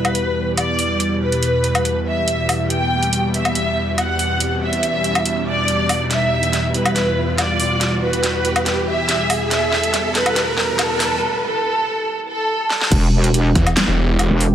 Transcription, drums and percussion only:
0.05 closed hi-hat, low woodblock
0.15 closed hi-hat
0.57 closed hi-hat, low woodblock
0.79 open hi-hat
1.00 closed hi-hat
1.32 closed hi-hat
1.43 closed hi-hat
1.64 closed hi-hat
1.75 closed hi-hat, low woodblock
1.85 closed hi-hat
2.28 closed hi-hat
2.49 open hi-hat, low woodblock
2.70 closed hi-hat
3.03 closed hi-hat
3.13 closed hi-hat
3.34 closed hi-hat
3.45 closed hi-hat, low woodblock
3.55 closed hi-hat
3.98 closed hi-hat, low woodblock
4.19 open hi-hat
4.40 closed hi-hat
4.73 closed hi-hat
4.83 closed hi-hat
5.04 closed hi-hat
5.15 closed hi-hat, low woodblock
5.25 closed hi-hat
5.68 closed hi-hat
5.89 open hi-hat, low woodblock
6.11 snare, closed hi-hat
6.43 closed hi-hat
6.53 snare, closed hi-hat
6.74 closed hi-hat
6.86 closed hi-hat, low woodblock
6.96 snare, closed hi-hat
7.38 snare, closed hi-hat, low woodblock
7.60 open hi-hat
7.81 snare, closed hi-hat
8.13 closed hi-hat
8.23 snare, closed hi-hat
8.45 closed hi-hat
8.56 closed hi-hat, low woodblock
8.66 snare, closed hi-hat
9.09 snare, closed hi-hat
9.30 open hi-hat, low woodblock
9.51 snare, closed hi-hat
9.72 snare
9.83 closed hi-hat
9.94 snare, closed hi-hat
10.15 snare, closed hi-hat
10.26 closed hi-hat, low woodblock
10.36 snare, closed hi-hat
10.57 snare
10.79 snare, closed hi-hat, low woodblock
11.00 snare, open hi-hat
12.70 snare
12.81 snare
12.92 kick, closed hi-hat, crash
13.24 closed hi-hat
13.34 closed hi-hat
13.55 kick, closed hi-hat
13.67 closed hi-hat, low woodblock
13.77 snare, clap, closed hi-hat
14.19 closed hi-hat, low woodblock
14.41 open hi-hat

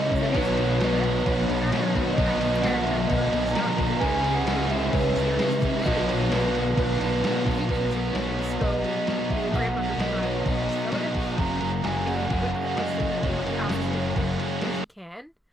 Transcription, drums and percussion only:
0.12 kick, crash
0.35 kick, crash
0.57 crash
0.81 snare, crash
1.04 crash
1.26 kick, crash
1.50 crash
1.73 snare, crash
1.95 kick, crash
2.18 kick, crash
2.41 crash
2.64 snare, crash
2.87 crash
3.10 kick, crash
3.33 crash
3.55 snare, crash
3.68 snare
3.78 kick, crash
4.01 kick, crash
4.24 crash
4.47 snare, crash
4.70 crash
4.93 kick, crash
5.16 crash
5.39 snare, crash
5.62 kick, crash
5.86 kick, crash
6.09 crash
6.32 snare, crash
6.55 crash
6.78 kick, crash
7.01 crash
7.24 snare, crash
7.46 kick, crash
7.69 kick, crash
7.93 crash
8.15 snare, crash
8.39 crash
8.61 kick, crash
8.84 crash
9.07 snare, crash
9.30 kick, crash
9.53 kick, crash
9.77 crash
9.99 snare, crash
10.23 crash
10.46 kick, crash
10.69 crash
10.92 snare, crash
11.04 snare
11.14 kick, crash
11.38 kick, crash
11.61 crash
11.84 snare, crash
12.07 crash
12.30 kick, crash
12.54 crash
12.77 snare, crash
13.00 kick, crash
13.23 kick, crash
13.46 crash
13.69 snare, crash
13.93 crash
14.16 kick, crash
14.40 crash
14.61 snare, crash

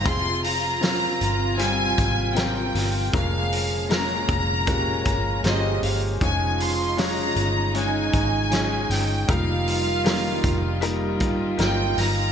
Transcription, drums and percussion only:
0.05 kick, hi-hat pedal, open hi-hat
0.44 hi-hat pedal, open hi-hat
0.82 snare, hi-hat pedal, open hi-hat
1.21 hi-hat pedal, open hi-hat
1.59 hi-hat pedal, open hi-hat
1.98 kick, hi-hat pedal, open hi-hat
2.36 snare, hi-hat pedal, open hi-hat
2.75 snare, hi-hat pedal, open hi-hat
3.13 kick, hi-hat pedal, open hi-hat
3.52 hi-hat pedal, open hi-hat
3.90 snare, hi-hat pedal, open hi-hat
4.29 kick, hi-hat pedal, open hi-hat
4.67 kick, hi-hat pedal, open hi-hat
5.05 kick, hi-hat pedal, open hi-hat
5.44 snare, hi-hat pedal, open hi-hat
5.83 hi-hat pedal, open hi-hat
6.21 kick, hi-hat pedal, open hi-hat
6.60 hi-hat pedal, open hi-hat
6.98 snare, hi-hat pedal, open hi-hat
7.36 hi-hat pedal, open hi-hat
7.75 hi-hat pedal, open hi-hat
8.13 kick, hi-hat pedal, open hi-hat
8.52 snare, hi-hat pedal, open hi-hat
8.90 snare, hi-hat pedal, open hi-hat
9.29 kick, hi-hat pedal, open hi-hat
9.67 hi-hat pedal, open hi-hat
10.05 snare, hi-hat pedal, open hi-hat
10.44 kick, hi-hat pedal, open hi-hat
10.82 hi-hat pedal, open hi-hat
11.20 kick, hi-hat pedal, open hi-hat
11.59 snare, hi-hat pedal, open hi-hat
11.98 snare, hi-hat pedal, open hi-hat

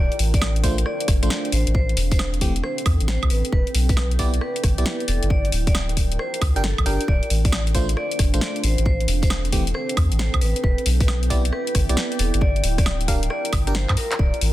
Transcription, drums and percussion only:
0.12 closed hi-hat
0.19 open hi-hat
0.34 kick, open hi-hat
0.41 snare, high woodblock
0.56 closed hi-hat
0.64 kick, open hi-hat
0.78 closed hi-hat
0.86 cross-stick
1.00 closed hi-hat
1.08 kick, cross-stick, open hi-hat
1.23 closed hi-hat
1.30 snare
1.45 closed hi-hat
1.52 open hi-hat
1.67 closed hi-hat
1.75 kick
1.89 closed hi-hat
1.97 open hi-hat
2.12 kick, open hi-hat
2.19 snare, high woodblock
2.34 closed hi-hat
2.41 kick, open hi-hat
2.56 closed hi-hat
2.64 cross-stick
2.78 closed hi-hat
2.86 kick, cross-stick, open hi-hat, high woodblock
3.00 closed hi-hat
3.08 snare, open hi-hat
3.23 kick, closed hi-hat, high woodblock
3.30 open hi-hat
3.45 closed hi-hat
3.53 kick
3.67 closed hi-hat
3.75 open hi-hat
3.89 kick, open hi-hat
3.97 snare, high woodblock
4.11 closed hi-hat
4.19 kick, open hi-hat
4.34 closed hi-hat
4.41 cross-stick
4.56 closed hi-hat
4.64 kick, cross-stick, open hi-hat
4.78 closed hi-hat
4.86 snare
5.00 closed hi-hat
5.08 open hi-hat
5.23 closed hi-hat
5.30 kick
5.45 closed hi-hat
5.52 open hi-hat
5.67 kick, open hi-hat
5.75 snare, high woodblock
5.89 closed hi-hat
5.97 kick, open hi-hat
6.12 closed hi-hat
6.19 cross-stick
6.34 closed hi-hat
6.41 kick, cross-stick, open hi-hat, high woodblock
6.56 closed hi-hat
6.64 snare, open hi-hat
6.78 kick, closed hi-hat, high woodblock
6.86 open hi-hat
7.01 closed hi-hat
7.08 kick
7.23 closed hi-hat
7.30 open hi-hat
7.45 kick, open hi-hat
7.52 snare, high woodblock
7.67 closed hi-hat
7.75 kick, open hi-hat
7.89 closed hi-hat
7.97 cross-stick
8.11 closed hi-hat
8.19 kick, cross-stick, open hi-hat
8.34 closed hi-hat
8.41 snare
8.56 closed hi-hat
8.64 open hi-hat
8.78 closed hi-hat
8.86 kick
9.01 closed hi-hat
9.08 open hi-hat
9.23 kick, open hi-hat
9.30 snare, high woodblock
9.45 closed hi-hat
9.52 kick, open hi-hat
9.67 closed hi-hat
9.75 cross-stick
9.89 closed hi-hat
9.97 kick, cross-stick, open hi-hat, high woodblock
10.12 closed hi-hat
10.19 snare, open hi-hat
10.34 kick, closed hi-hat, high woodblock
10.41 open hi-hat
10.56 closed hi-hat
10.64 kick
10.78 closed hi-hat
10.86 open hi-hat
11.00 kick, open hi-hat
11.08 snare, high woodblock
11.23 closed hi-hat
11.30 kick, open hi-hat
11.45 closed hi-hat
11.53 cross-stick
11.67 closed hi-hat
11.75 kick, cross-stick, open hi-hat
11.89 closed hi-hat
11.97 snare
12.12 closed hi-hat
12.19 open hi-hat
12.34 closed hi-hat
12.41 kick
12.56 closed hi-hat
12.64 open hi-hat
12.78 kick, cross-stick, open hi-hat
12.86 snare, high woodblock
13.01 closed hi-hat
13.08 kick, open hi-hat
13.23 closed hi-hat
13.30 cross-stick
13.45 closed hi-hat
13.53 kick, cross-stick, open hi-hat, high woodblock
13.67 closed hi-hat
13.75 snare, open hi-hat
13.89 kick, clap, closed hi-hat, high woodblock
13.97 open hi-hat
14.12 clap, closed hi-hat
14.19 kick
14.34 closed hi-hat
14.41 open hi-hat

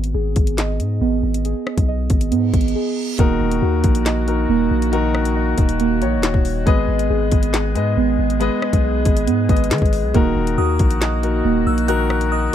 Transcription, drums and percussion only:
0.04 closed hi-hat
0.36 kick, closed hi-hat
0.47 closed hi-hat
0.58 snare, clap
0.80 closed hi-hat
1.34 closed hi-hat
1.45 closed hi-hat
1.67 cross-stick
1.77 kick, closed hi-hat
2.10 kick, closed hi-hat
2.21 closed hi-hat
2.32 closed hi-hat
2.54 kick, closed hi-hat
2.61 closed hi-hat
2.68 closed hi-hat
3.19 kick, closed hi-hat
3.51 closed hi-hat
3.84 kick, closed hi-hat
3.95 closed hi-hat
4.06 snare, clap
4.28 closed hi-hat
4.82 closed hi-hat
4.93 closed hi-hat
5.15 cross-stick
5.25 closed hi-hat
5.58 kick, closed hi-hat
5.69 closed hi-hat
5.80 closed hi-hat
6.02 closed hi-hat
6.23 snare, clap
6.34 kick
6.45 open hi-hat
6.67 kick, closed hi-hat
6.99 closed hi-hat
7.32 kick, closed hi-hat
7.43 closed hi-hat
7.54 snare, clap
7.76 closed hi-hat
8.30 closed hi-hat
8.41 closed hi-hat
8.62 cross-stick
8.73 kick, closed hi-hat
9.05 kick, closed hi-hat
9.17 closed hi-hat
9.27 closed hi-hat
9.49 kick, closed hi-hat
9.57 closed hi-hat
9.64 closed hi-hat
9.71 snare, clap, closed hi-hat
9.78 kick, closed hi-hat
9.86 closed hi-hat
9.93 open hi-hat
10.14 kick, closed hi-hat
10.47 closed hi-hat
10.79 kick, closed hi-hat
10.91 closed hi-hat
11.02 snare, clap
11.23 closed hi-hat
11.78 closed hi-hat
11.88 closed hi-hat
12.10 cross-stick
12.21 closed hi-hat

